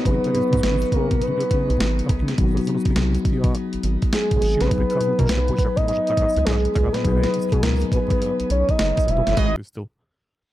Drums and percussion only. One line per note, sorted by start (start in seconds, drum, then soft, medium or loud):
0.05 kick loud
0.05 closed hi-hat medium
0.24 closed hi-hat soft
0.35 closed hi-hat medium
0.53 kick medium
0.53 closed hi-hat medium
0.63 snare loud
0.63 closed hi-hat medium
0.82 closed hi-hat medium
0.92 kick medium
0.92 closed hi-hat medium
1.11 kick medium
1.11 closed hi-hat medium
1.22 closed hi-hat medium
1.41 closed hi-hat medium
1.51 kick medium
1.51 closed hi-hat medium
1.70 closed hi-hat soft
1.80 snare loud
1.80 closed hi-hat medium
1.99 closed hi-hat soft
2.09 kick loud
2.09 closed hi-hat medium
2.28 snare medium
2.28 closed hi-hat medium
2.38 kick loud
2.38 closed hi-hat medium
2.57 closed hi-hat medium
2.67 closed hi-hat medium
2.85 kick loud
2.85 closed hi-hat medium
2.96 snare loud
2.96 closed hi-hat medium
3.15 closed hi-hat soft
3.25 kick medium
3.25 closed hi-hat medium
3.44 kick medium
3.44 closed hi-hat soft
3.55 closed hi-hat medium
3.73 closed hi-hat medium
3.83 closed hi-hat medium
4.02 kick medium
4.02 closed hi-hat soft
4.13 snare loud
4.13 closed hi-hat medium
4.31 kick medium
4.31 closed hi-hat medium
4.42 closed hi-hat medium
4.61 snare medium
4.61 closed hi-hat medium
4.71 kick loud
4.71 closed hi-hat medium
4.90 closed hi-hat medium
5.01 closed hi-hat medium
5.19 kick medium
5.19 closed hi-hat medium
5.29 snare loud
5.29 closed hi-hat medium
5.48 closed hi-hat soft
5.59 kick medium
5.59 closed hi-hat medium
5.77 kick medium
5.77 closed hi-hat medium
5.88 closed hi-hat medium
6.07 closed hi-hat medium
6.17 kick medium
6.17 closed hi-hat medium
6.36 closed hi-hat soft
6.47 snare medium
6.47 closed hi-hat medium
6.65 closed hi-hat soft
6.76 kick loud
6.76 closed hi-hat medium
6.94 snare medium
6.94 closed hi-hat medium
7.05 kick loud
7.05 closed hi-hat medium
7.23 snare medium
7.23 closed hi-hat medium
7.34 closed hi-hat medium
7.52 kick medium
7.52 closed hi-hat medium
7.63 snare loud
7.63 closed hi-hat medium
7.82 closed hi-hat soft
7.92 kick medium
7.92 closed hi-hat medium
8.10 kick medium
8.10 closed hi-hat soft
8.22 closed hi-hat medium
8.40 closed hi-hat medium
8.50 closed hi-hat medium
8.69 kick medium
8.69 closed hi-hat soft
8.79 snare loud
8.79 closed hi-hat medium
8.97 kick medium
8.97 closed hi-hat medium
9.08 closed hi-hat medium
9.27 snare medium
9.27 closed hi-hat medium
9.37 kick loud
9.37 closed hi-hat medium
9.37 tambourine medium